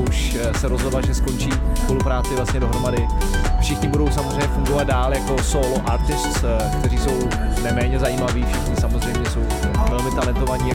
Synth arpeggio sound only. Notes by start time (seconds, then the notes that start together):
2.00 G4
2.24 G4
2.37 G4
2.61 G4
2.73 A4
2.97 F#4
3.21 G4
3.34 G5
3.45 G4
3.70 G4
3.82 G4
4.06 G4
4.18 A4
4.42 F#4
4.66 G4
4.79 G5
4.90 G4
5.15 G4
5.27 G4
5.51 G4
5.63 A4
5.87 F#4
6.11 F#4
6.24 F#5
6.36 F#4
6.60 F#4
6.73 F#4
6.97 F#4
7.08 A4
7.32 F#4
7.57 F#4
7.69 F#5
7.81 F#4
8.05 F#4
8.18 F#4
8.42 F#4
8.54 A4
8.78 F#4
9.02 F#5
9.15 F#4
9.26 D4
9.50 F#4
9.63 F#5
9.75 G4
9.99 G4
10.36 G4
10.47 A4
10.60 G4